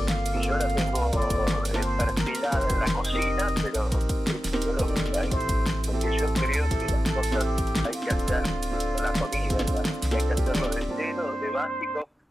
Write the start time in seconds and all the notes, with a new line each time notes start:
Already playing: G1 A#3 C4 F4 A4
0.08 F5, snare, closed hi-hat
0.26 closed hi-hat, ride, shaker
0.33 A#3 C4 F4 A4
0.43 F5, closed hi-hat
0.61 closed hi-hat, ride, shaker
0.70 closed hi-hat
0.78 snare, closed hi-hat
0.87 shaker
0.95 C2, closed hi-hat, ride, shaker
1.12 G1 A#3 C4 F4 A4 D5, kick, closed hi-hat
1.22 closed hi-hat, shaker
1.30 kick, closed hi-hat, ride, shaker
1.48 snare, closed hi-hat
1.65 open hi-hat, ride, shaker
1.73 A#3 C4 F4 A5, snare
1.82 C5, closed hi-hat
2.00 kick, closed hi-hat, ride, shaker
2.09 closed hi-hat
2.17 A#4, snare, closed hi-hat
2.26 snare, shaker
2.35 closed hi-hat, ride, shaker
2.44 snare
2.51 F1 C4 D#4 G4 A#4 C5, kick, closed hi-hat
2.61 closed hi-hat, shaker
2.70 kick, closed hi-hat, ride, shaker
2.87 snare, closed hi-hat
3.05 D#5, closed hi-hat, ride, shaker
3.13 C4 D#4 G4 A#4
3.22 closed hi-hat
3.39 closed hi-hat, ride, shaker
3.48 closed hi-hat
3.57 snare, closed hi-hat
3.66 shaker
3.74 A#1, closed hi-hat, ride, shaker
3.91 C4 D#4 G4 A#4, kick, closed hi-hat
4.01 closed hi-hat, shaker
4.09 kick, closed hi-hat, ride, shaker
4.27 snare, closed hi-hat
4.44 D#1, snare, open hi-hat, ride, shaker
4.53 C4 D#4 G4 A#4, snare
4.62 closed hi-hat
4.78 C4 D#4 G4 A4, kick, closed hi-hat, ride, shaker
4.88 F1 C4 D#4 G4 D5, closed hi-hat
4.97 snare, closed hi-hat
5.06 snare, shaker
5.14 closed hi-hat, ride, shaker
5.23 snare
5.30 A1 C4 E4 G4 A4 C5, kick, closed hi-hat
5.40 closed hi-hat, shaker
5.49 kick, closed hi-hat, ride, shaker
5.66 snare, closed hi-hat
5.84 closed hi-hat, ride, shaker
5.92 C4 E4 G4 A4
6.01 A4, closed hi-hat
6.19 closed hi-hat, ride, shaker
6.28 closed hi-hat
6.36 C5, snare, closed hi-hat
6.45 shaker
6.53 D2 A4, closed hi-hat, ride, shaker
6.70 A1 C4 E4 G4 A4, kick, closed hi-hat
6.80 closed hi-hat, shaker
6.88 kick, closed hi-hat, ride, shaker
7.06 A4, snare, closed hi-hat
7.23 open hi-hat, ride, shaker
7.31 C4 E4 G4 A4, snare
7.41 G4, closed hi-hat
7.58 kick, closed hi-hat, ride, shaker
7.67 closed hi-hat
7.75 snare, closed hi-hat
7.84 snare, shaker
7.93 F4, closed hi-hat, ride, shaker
8.02 snare
8.09 D1 C4 D4 F4 A4, kick, closed hi-hat
8.19 closed hi-hat, shaker
8.28 kick, closed hi-hat, ride, shaker
8.45 snare, closed hi-hat
8.63 closed hi-hat, ride, shaker
8.71 C4 D4 F4 A4
8.80 closed hi-hat
8.98 closed hi-hat, ride, shaker
9.07 closed hi-hat
9.15 snare, closed hi-hat
9.24 shaker
9.32 G1, closed hi-hat, ride, shaker
9.50 C4 D4 F4 A4, kick, closed hi-hat
9.59 snare, closed hi-hat, shaker
9.67 kick, closed hi-hat, ride, shaker
9.77 closed hi-hat
9.85 snare, closed hi-hat
9.94 shaker
10.02 C2, snare, open hi-hat, ride, shaker
10.11 C4 D4 F4 A4, snare, closed hi-hat
10.20 closed hi-hat
10.37 C4 D4 F4 G4, kick, closed hi-hat, ride, shaker
10.46 D1 C4 D4 F4 D5, closed hi-hat
10.55 snare, closed hi-hat
10.64 snare, shaker
10.72 closed hi-hat, ride, shaker
10.81 snare
10.88 G2 A#3 C4 D4 F4 C5 A5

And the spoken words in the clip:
que yo la tengo eh, perfilada en la cocina, pero es ideológica. Es porque yo creo que las cosas hay que hacer la comida, digamos, que hay que hacerlo de cero, de básico,